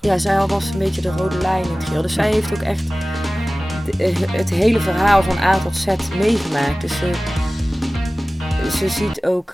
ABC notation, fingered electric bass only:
X:1
M:4/4
L:1/8
Q:"Swing 16ths" 1/4=131
K:Ebm
V:1 name="Fingered electric bass" clef=bass
E,,6 E,, E,, | E,,2 E,,6- | E,, G,,3 E,,4- | E,,4 z E,, D,, B,,, |
E,,6 E,, E,, |]